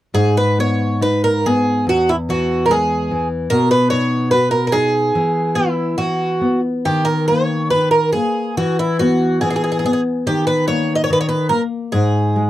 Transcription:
0.14 nylon-string guitar G#2, twelve-string acoustic guitar G#4
0.37 twelve-string acoustic guitar B4
0.59 nylon-string guitar B3, twelve-string acoustic guitar C#5
1.01 nylon-string guitar D#4, twelve-string acoustic guitar B4
1.24 twelve-string acoustic guitar A#4
1.46 nylon-string guitar B3, twelve-string acoustic guitar G#4
1.87 nylon-string guitar E2, twelve-string acoustic guitar F#4
2.09 twelve-string acoustic guitar E4
2.29 nylon-string guitar E3, twelve-string acoustic guitar F#4
2.66 nylon-string guitar G#3, twelve-string acoustic guitar A#4
2.71 twelve-string acoustic guitar G#4
3.11 nylon-string guitar E3
3.50 nylon-string guitar B2, twelve-string acoustic guitar A#4
3.71 twelve-string acoustic guitar B4
3.90 nylon-string guitar D#4, twelve-string acoustic guitar C#5
4.31 nylon-string guitar F#4, twelve-string acoustic guitar B4
4.51 twelve-string acoustic guitar A#4
4.67 twelve-string acoustic guitar A#4
4.72 nylon-string guitar D#4, twelve-string acoustic guitar G#4
5.15 nylon-string guitar E3
5.55 nylon-string guitar B3, twelve-string acoustic guitar E4
5.98 nylon-string guitar E3, twelve-string acoustic guitar F#4
6.41 nylon-string guitar B3
6.85 nylon-string guitar D#3, twelve-string acoustic guitar G4
7.05 twelve-string acoustic guitar A#4
7.28 nylon-string guitar A#3, twelve-string acoustic guitar C#5
7.70 nylon-string guitar D#3, twelve-string acoustic guitar B4
7.91 twelve-string acoustic guitar A#4
8.13 nylon-string guitar A#3, twelve-string acoustic guitar G#4
8.57 nylon-string guitar E3, twelve-string acoustic guitar F#4
8.79 twelve-string acoustic guitar E4
8.99 nylon-string guitar B3, twelve-string acoustic guitar F#4
9.41 nylon-string guitar E3, twelve-string acoustic guitar G#4
9.50 twelve-string acoustic guitar G#4
9.56 twelve-string acoustic guitar G#4
9.64 twelve-string acoustic guitar G#4
9.72 twelve-string acoustic guitar G#4
9.79 twelve-string acoustic guitar G#4
9.84 nylon-string guitar B3, twelve-string acoustic guitar G#4
9.93 twelve-string acoustic guitar G#4
10.27 nylon-string guitar D#3, twelve-string acoustic guitar G4
10.47 twelve-string acoustic guitar B4
10.68 nylon-string guitar A#3, twelve-string acoustic guitar C#5
10.95 twelve-string acoustic guitar D#5
11.04 twelve-string acoustic guitar C#5
11.10 nylon-string guitar D#3, twelve-string acoustic guitar B4
11.21 twelve-string acoustic guitar C#5
11.29 twelve-string acoustic guitar B4
11.49 nylon-string guitar A#3, twelve-string acoustic guitar A#4
11.92 nylon-string guitar G#2, twelve-string acoustic guitar G#4
12.36 nylon-string guitar G#3

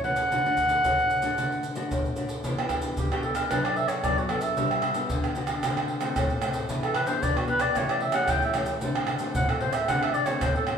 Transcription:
0.04 nylon-string guitar E3 A3 C#4, clarinet F#5, pandeiro
0.16 pandeiro, maracas
0.32 nylon-string guitar D3 A3 D4 F#4, pandeiro, maracas, surdo
0.46 nylon-string guitar A3 D4 F#4, pandeiro, maracas
0.57 pandeiro, maracas, surdo
0.69 pandeiro, maracas
0.84 nylon-string guitar A2 A3 D4 F#4, pandeiro, maracas, surdo
0.99 pandeiro, maracas
1.10 pandeiro, maracas
1.22 nylon-string guitar A3 D4 F#4, pandeiro, maracas
1.38 nylon-string guitar D3 A3 D4 F#4, pandeiro, maracas, surdo
1.52 pandeiro, maracas
1.63 pandeiro, maracas
1.75 nylon-string guitar A3 D4 F#4, pandeiro, maracas
1.91 nylon-string guitar A2, pandeiro, maracas, surdo
2.05 pandeiro, maracas
2.16 nylon-string guitar A3 D4 F#4, pandeiro, maracas
2.29 pandeiro, maracas
2.44 nylon-string guitar E3 B3 D4 G4, pandeiro, maracas, surdo
2.58 nylon-string guitar B3 D4 G4, pandeiro, tamborim, maracas
2.69 pandeiro, tamborim, maracas, surdo
2.82 pandeiro, maracas
2.97 nylon-string guitar B2, clarinet G4, pandeiro, maracas, surdo
3.11 nylon-string guitar B3 D4 G4, clarinet F#4, pandeiro, tamborim, maracas
3.23 clarinet A4, pandeiro
3.35 clarinet A#4, pandeiro, tamborim, maracas
3.51 nylon-string guitar F#3 B3 D4 A4, clarinet B4, pandeiro, tamborim, maracas, surdo
3.65 clarinet D5, pandeiro, tamborim, maracas
3.76 clarinet E5, pandeiro
3.88 clarinet C#5, pandeiro, tamborim, maracas
4.04 nylon-string guitar F#3 B3 D4 A4, clarinet D5, pandeiro, tamborim, maracas, surdo
4.18 clarinet F#4, pandeiro, maracas
4.29 nylon-string guitar B3 D4 A4, clarinet A4, pandeiro, tamborim
4.41 clarinet E5, pandeiro, maracas
4.57 nylon-string guitar G3 B3 D4 F#4, pandeiro, maracas, surdo
4.71 pandeiro, tamborim, maracas
4.82 pandeiro, tamborim
4.94 nylon-string guitar B3 D4 F#4, pandeiro, maracas
5.10 nylon-string guitar D3, pandeiro, maracas, surdo
5.24 pandeiro, tamborim, maracas
5.35 nylon-string guitar B3 D4 F#4, pandeiro, maracas
5.47 pandeiro, tamborim, maracas
5.63 nylon-string guitar D3 A3 C4 F#4, pandeiro, tamborim, maracas, surdo
5.77 pandeiro, tamborim, maracas
5.88 pandeiro
6.01 nylon-string guitar A3 C4 F#4, pandeiro, tamborim, maracas
6.16 nylon-string guitar A2, pandeiro, tamborim, maracas, surdo
6.30 pandeiro, maracas
6.42 nylon-string guitar A3 C4 F#4, pandeiro, tamborim, maracas
6.53 pandeiro, maracas
6.69 nylon-string guitar E3 B3 D4 G#4, pandeiro, maracas, surdo
6.83 clarinet A4, pandeiro, tamborim, maracas
6.95 clarinet B4, pandeiro, tamborim
7.07 nylon-string guitar B3 D4 G#4, clarinet C5, pandeiro, maracas
7.22 nylon-string guitar B2, clarinet D5, pandeiro, maracas, surdo
7.37 clarinet F#4, pandeiro, tamborim, maracas
7.48 nylon-string guitar B3 D4 G#4, clarinet B4, pandeiro
7.59 clarinet D5, pandeiro, tamborim, maracas
7.75 nylon-string guitar E3 A3 C#4 G4, clarinet C#5, pandeiro, tamborim, maracas, surdo
7.89 clarinet D5, pandeiro, tamborim, maracas
8.00 clarinet E5, pandeiro
8.12 nylon-string guitar A3 C#4 G4, clarinet F#5, pandeiro, tamborim, maracas
8.28 nylon-string guitar E3, clarinet G5, pandeiro, tamborim, maracas, surdo
8.42 clarinet E5, pandeiro, maracas
8.54 nylon-string guitar A3 C#4 G4, pandeiro, tamborim, maracas
8.66 pandeiro, maracas
8.81 nylon-string guitar D3 A3 C4 F#4, pandeiro, maracas, surdo
8.95 pandeiro, tamborim, maracas
9.07 pandeiro, tamborim
9.19 nylon-string guitar A3 C4 F#4, pandeiro, maracas
9.35 nylon-string guitar A2, clarinet F#5, pandeiro, maracas, surdo
9.49 clarinet A4, pandeiro, tamborim, maracas
9.60 nylon-string guitar A3 C4 F#4, clarinet C5, pandeiro
9.73 clarinet E5, pandeiro, tamborim, maracas
9.88 nylon-string guitar D3 A3 C4 F#4, clarinet F#5, pandeiro, tamborim, maracas, surdo
10.02 clarinet E5, pandeiro, tamborim, maracas
10.13 clarinet D5, pandeiro, maracas
10.26 nylon-string guitar A3 C4 F#4, clarinet C#5, pandeiro, tamborim, maracas
10.41 nylon-string guitar A2, clarinet C5, pandeiro, tamborim, maracas, surdo
10.56 clarinet A4, pandeiro, maracas
10.67 nylon-string guitar A3 C4 F#4, pandeiro, tamborim

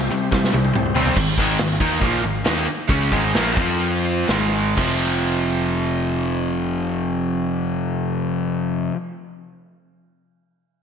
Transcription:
Already playing: tonewheel organ C4 G4 C5
0.10 distorted electric guitar C3 G3, picked electric bass C3
0.31 distorted electric guitar C3 G3, picked electric bass C3, kick, snare
0.44 snare
0.52 picked electric bass C2, distorted electric guitar C3 G3, high tom
0.65 high tom
0.73 picked electric bass C2, distorted electric guitar C3 G3, mid tom
0.86 mid tom
0.94 distorted electric guitar C3 G3 C4, floor tom
1.06 floor tom
1.16 picked electric bass G#1, distorted electric guitar G#2 D#3, kick, crash
1.37 picked electric bass G#1, distorted electric guitar G#2 D#3 G#3, kick, closed hi-hat
1.58 picked electric bass G#1, distorted electric guitar G#2 D#3, snare, closed hi-hat
1.80 picked electric bass D#2, distorted electric guitar D#3 A#3 D#4, kick, closed hi-hat
2.00 picked electric bass A#1, distorted electric guitar A#2 F3 A#3, kick, closed hi-hat
2.22 picked electric bass G#1, distorted electric guitar G#2 D#3, closed hi-hat
2.44 picked electric bass D#2, distorted electric guitar D#3 A#3 D#4, snare, closed hi-hat
2.57 snare
2.67 closed hi-hat
2.88 picked electric bass C#2, distorted electric guitar C#3 G#3 C#4, kick, closed hi-hat
3.11 picked electric bass G#1, distorted electric guitar G#2 D#3 G#3, kick, closed hi-hat
3.34 picked electric bass A#1, distorted electric guitar A#2 F3 A#3, snare, closed hi-hat
3.57 picked electric bass F2, distorted electric guitar F3 C4 F4, kick, closed hi-hat
3.80 closed hi-hat
4.04 closed hi-hat
4.28 picked electric bass G#1, distorted electric guitar G#2 D#3 G#3, snare, closed hi-hat
4.52 closed hi-hat
4.76 picked electric bass F1, distorted electric guitar F2 C3, kick, crash
4.80 distorted electric guitar F3

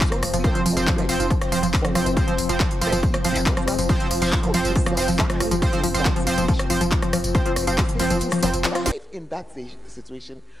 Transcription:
Already playing: ambient pad F3 C4 F4 C5 C6
0.01 synth arpeggio sound F3, kick, clap, closed hi-hat, tambourine
0.12 cross-stick, closed hi-hat
0.23 sub bass F1, synth arpeggio sound F3, cross-stick, open hi-hat, tambourine
0.33 sub bass F1, synth arpeggio sound F3, closed hi-hat, tambourine
0.44 analog polysynth F3 C4 C5, kick, closed hi-hat, tambourine
0.55 synth arpeggio sound F3, closed hi-hat
0.66 sub bass F1, synth arpeggio sound F3, open hi-hat, tambourine
0.77 sub bass F1, analog polysynth F3 C4 C5, closed hi-hat, tambourine
0.87 synth arpeggio sound F3, kick, clap, closed hi-hat
0.98 synth arpeggio sound F3, closed hi-hat
1.09 sub bass F1, analog polysynth F3 C4 C5, open hi-hat, tambourine
1.20 sub bass F1, synth arpeggio sound F3, closed hi-hat, tambourine
1.30 synth arpeggio sound F3, kick, closed hi-hat, tambourine
1.41 cross-stick, closed hi-hat
1.52 sub bass F1, synth arpeggio sound F3, analog polysynth F3 C4 C5, open hi-hat, tambourine
1.63 sub bass F1, synth arpeggio sound F3, closed hi-hat, tambourine
1.74 kick, clap, closed hi-hat, tambourine
1.84 synth arpeggio sound F3, cross-stick, closed hi-hat
1.95 sub bass F1, analog polysynth F3 C4 C5, synth arpeggio sound F3, cross-stick, open hi-hat, tambourine
2.06 sub bass F1, closed hi-hat, tambourine
2.17 synth arpeggio sound F3, analog polysynth F3 C4 C5, kick, closed hi-hat, tambourine
2.28 synth arpeggio sound F3, closed hi-hat
2.38 sub bass F1, open hi-hat, tambourine
2.49 sub bass F1, synth arpeggio sound F3, analog polysynth F3 C4 C5, closed hi-hat, tambourine
2.60 synth arpeggio sound F3, kick, clap, closed hi-hat
2.71 closed hi-hat
2.81 sub bass F1, analog polysynth F3 C4 C5, synth arpeggio sound F3, open hi-hat, tambourine
2.92 sub bass F1, synth arpeggio sound F3, closed hi-hat, tambourine
3.03 kick, closed hi-hat
3.14 synth arpeggio sound F3, cross-stick, closed hi-hat
3.24 sub bass F1, synth arpeggio sound F3, analog polysynth F3 C4 C5, open hi-hat, tambourine
3.35 sub bass F1, closed hi-hat, tambourine
3.46 synth arpeggio sound F3, kick, clap, closed hi-hat
3.57 synth arpeggio sound F3, cross-stick, closed hi-hat
3.68 sub bass F1, cross-stick, open hi-hat, tambourine
3.79 sub bass F1, synth arpeggio sound F3, closed hi-hat, tambourine
3.89 synth arpeggio sound F3, analog polysynth F3 C4 C5, kick, closed hi-hat, tambourine
4.00 closed hi-hat
4.11 sub bass F1, synth arpeggio sound F3, open hi-hat, tambourine
4.22 sub bass F1, synth arpeggio sound F3, analog polysynth F3 C4 C5, closed hi-hat, tambourine
4.32 kick, clap, closed hi-hat, tambourine
4.43 synth arpeggio sound F3, closed hi-hat
4.54 sub bass F1, analog polysynth F3 C4 C5, synth arpeggio sound F3, open hi-hat, tambourine
4.65 sub bass F1, closed hi-hat, tambourine
4.76 synth arpeggio sound F3, kick, closed hi-hat, tambourine
4.86 synth arpeggio sound F3, cross-stick, closed hi-hat
4.97 sub bass F1, analog polysynth F3 C4 C5, open hi-hat, tambourine
5.08 sub bass F1, synth arpeggio sound F3, closed hi-hat, tambourine
5.19 synth arpeggio sound F3, kick, clap, closed hi-hat, tambourine
5.30 cross-stick, closed hi-hat
5.40 sub bass F1, synth arpeggio sound F3, cross-stick, open hi-hat, tambourine
5.51 sub bass F1, synth arpeggio sound F3, closed hi-hat, tambourine
5.62 analog polysynth F3 C4 C5, kick, closed hi-hat, tambourine
5.73 synth arpeggio sound F3, closed hi-hat
5.83 sub bass F1, synth arpeggio sound F3, open hi-hat, tambourine
5.94 sub bass F1, analog polysynth F3 C4 C5, closed hi-hat, tambourine
6.05 synth arpeggio sound F3, kick, clap, closed hi-hat
6.16 synth arpeggio sound F3, closed hi-hat
6.27 sub bass F1, analog polysynth F3 C4 C5, open hi-hat, tambourine
6.38 sub bass F1, synth arpeggio sound F3, closed hi-hat, tambourine
6.48 synth arpeggio sound F3, kick, closed hi-hat, tambourine
6.59 cross-stick, closed hi-hat
6.70 sub bass F1, analog polysynth F3 C4 C5, synth arpeggio sound F3, open hi-hat, tambourine
6.81 sub bass F1, synth arpeggio sound F3, closed hi-hat, tambourine
6.92 kick, clap, closed hi-hat, tambourine
7.02 synth arpeggio sound F3, cross-stick, closed hi-hat
7.13 sub bass F1, synth arpeggio sound F3, cross-stick, open hi-hat, tambourine
7.24 sub bass F1, closed hi-hat, tambourine
7.35 analog polysynth F3 C4 C5, synth arpeggio sound F3, kick, closed hi-hat, tambourine
7.46 synth arpeggio sound F3, closed hi-hat
7.56 sub bass F1, cross-stick, open hi-hat, tambourine
7.67 sub bass F1, analog polysynth F3 C4 C5, synth arpeggio sound F3, closed hi-hat, tambourine
7.78 synth arpeggio sound F3, kick, clap, closed hi-hat
7.89 closed hi-hat
7.99 sub bass F1, analog polysynth F3 C4 C5, synth arpeggio sound F3, open hi-hat, tambourine
8.10 sub bass F1, synth arpeggio sound F3, closed hi-hat, tambourine
8.21 closed hi-hat, tambourine
8.32 synth arpeggio sound F3, cross-stick, closed hi-hat
8.43 sub bass F1, synth arpeggio sound F3, analog polysynth F3 C4 C5, open hi-hat, tambourine
8.54 sub bass F1, closed hi-hat, tambourine
8.64 synth arpeggio sound F3, clap, closed hi-hat, tambourine
8.75 synth arpeggio sound F4, cross-stick, closed hi-hat
8.86 sub bass F1, analog polysynth F3 C4 C5, snare, open hi-hat, tambourine

